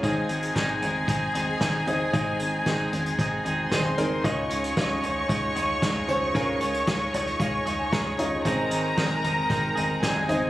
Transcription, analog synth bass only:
X:1
M:4/4
L:1/8
Q:1/4=114
K:Ab
V:1 name="Analog synth bass" clef=bass
A,,, A,,, A,,, A,,, A,,, A,,, A,,, A,,, | A,,, A,,, A,,, A,,, A,,, A,,, A,,, A,,, | D,, D,, D,, D,, D,, D,, D,, D,, | D,, D,, D,, D,, D,, D,, D,, D,, |
A,,, A,,, A,,, A,,, A,,, A,,, A,,, A,,, |]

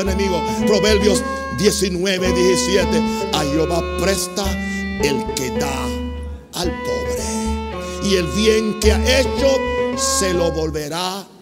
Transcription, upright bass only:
X:1
M:4/4
L:1/8
Q:1/4=109
K:none
V:1 name="Upright bass" clef=bass
D,,2 D,, D,,4 z | D,,2 D,, D,,4 z | D,,2 D,, D,,4 z | D,,2 D,, D,,4 z |
D,,2 D,, D,,4 z |]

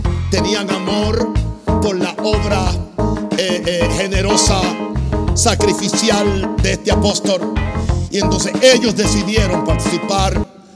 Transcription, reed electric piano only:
X:1
M:4/4
L:1/16
Q:1/4=92
K:Cdor
V:1 name="Reed electric piano"
F, z [^G,A,E] z2 [G,A,E] F, [G,A,E] z2 [G,A,E] z2 [G,A,E] F, [G,A,E] | F, z [^G,A,E] [A,E] z [G,A,E] F, [G,A,E] z2 [G,A,E] z2 [G,A,E] F, [G,A,E] | F, z [^G,A,E] [A,E] z [G,A,E] F, [G,A,E] z2 [G,A,E] z2 [G,A,E] z F, | F, z [^G,A,E] [A,E] z [G,A,E] F, [G,A,E] z2 [G,A,E] z2 [G,A,E] F, [G,A,E] |]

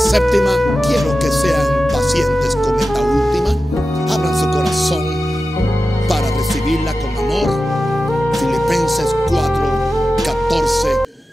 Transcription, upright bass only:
X:1
M:4/4
L:1/8
Q:"Swing" 1/4=65
K:Bdor
V:1 name="Upright bass" clef=bass
B,,,4 F,,,2- (3F,,, B,,, D,, | ^D,,4 G,,,4 | _B,,,4 =F,,,4 |]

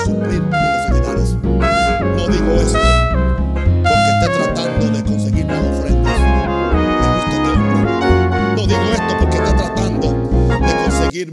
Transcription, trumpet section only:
X:1
M:4/4
L:1/8
Q:"Swing" 1/4=216
K:Abmix
V:1 name="Trumpet section"
z8 | z8 | z8 | z8 |
z8 | [K:Db] z3 [Gceb] [Fcda]2 [DAcf]2 | [_CGAe]6 [CFAd]2 | [DGBf] [DFBg]2 [DFBg]2 z [Gdfb]2 |
[Gce=a]2 [Gcea]4- [Gcea] z | z3 [Adfb] [FBda]2 [DABf]2 |]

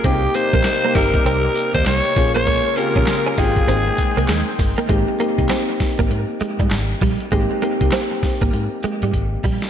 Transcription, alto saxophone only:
X:1
M:4/4
L:1/16
Q:"Swing 16ths" 1/4=99
K:Ab
V:1 name="Alto saxophone"
G2 c4 B2 B3 c d3 d- | d2 B4 A8 z2 | z16 | z16 |]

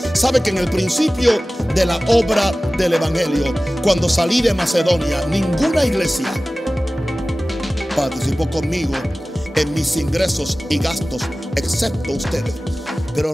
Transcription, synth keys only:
X:1
M:4/4
L:1/8
Q:1/4=145
K:Dmix
V:1 name="Synth keys"
d6 B2 | c e2 d2 z d A | B d2 z4 e | d2 c2 B4 |
c6- c z | z8 | z8 | z8 |]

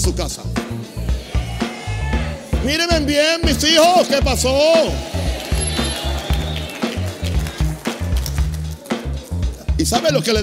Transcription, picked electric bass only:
X:1
M:4/4
L:1/16
Q:1/4=115
K:Ebdor
V:1 name="Picked electric bass" clef=bass
B,,,2 z B,,, z B,, z B,,, z2 B,,,2 z2 A,,, D,, | E,,2 z E,,2 z E,,2 z2 E,,2 z4 | E,,3 z2 D,, z F,, z2 E,,2 D,, z D,, z | E,,3 z2 G,, z F,, E,, z E, z2 F,, C,, D,, |
E,,3 z2 D,, z F,, z2 E,,2 z E, z E,, |]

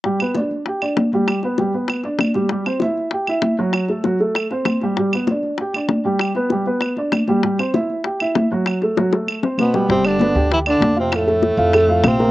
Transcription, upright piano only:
X:1
M:4/4
L:1/8
Q:1/4=195
K:G
V:1 name="Upright piano"
[G,G] [B,B] [Dd]2 [Gg] [Dd]2 [G,G]- | [G,G] [B,B] [G,G] [B,B]2 [Dd]2 [G,G] | [G,G] [Cc] [Ee]2 [Gg] [Ee]2 [F,F]- | [F,F] [A,A] [F,F] [A,A]2 [Cc]2 [G,G] |
[G,G] [B,B] [Dd]2 [Gg] [Dd]2 [G,G]- | [G,G] [B,B] [G,G] [B,B]2 [Dd]2 [G,G] | [G,G] [Cc] [Ee]2 [Gg] [Ee]2 [F,F]- | [F,F] [A,A] [F,F] [A,A]2 [Cc]2 [G,G] |
[G,G]2 [B,B] [Gg]2 [Dd]2 [=F=f]- | [=F=f] [A,A]2 [Ff] [A,A] [Ff]2 [_B,_B] |]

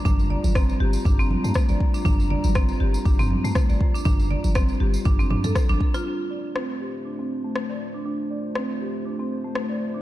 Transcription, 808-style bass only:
X:1
M:4/4
L:1/16
Q:"Swing 16ths" 1/4=120
K:Dm
V:1 name="808-style bass" clef=bass
G,,,2 z G,,,2 z G,,, z G,,,2 z G,, z G,,, z2 | G,,,2 z G,,,2 z G,,, z G,,,2 z G,, z G,,, z2 | G,,,2 z G,,,2 z G,,, z G,,,2 z G,, z G,,, z2 | z16 |
z16 |]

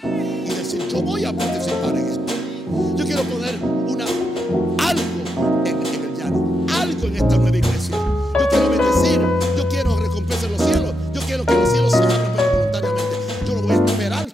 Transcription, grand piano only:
X:1
M:4/4
L:1/16
Q:"Swing" 1/4=135
K:Bbm
V:1 name="Grand piano"
z4 G2 F3 z3 f e c =A | z16 | z4 (3F2 G2 B2- B z6 z | z16 |
z6 A4 d4 _c2- | _c2 c8 z6 | z6 B4 e4 d2- | d2 _c8 z6 |]
V:2 name="Grand piano"
[C,G,B,E]8 [F,,E,=A,G]8 | [C,G,B,E]8 [F,,E,=A,G]8 | [C,G,B,E]8 [F,,E,=A,G]8 | [C,G,B,E]8 [F,,E,=A,G]8 |
[A,CDE]2 z8 z2 [A,CDE]4 | [F,A,_CE]2 z12 [G,B,DE]2 | z6 [G,B,DF]2 z2 [G,B,DF]2 z4 | z8 z2 [=A,=B,=DF]2 z4 |]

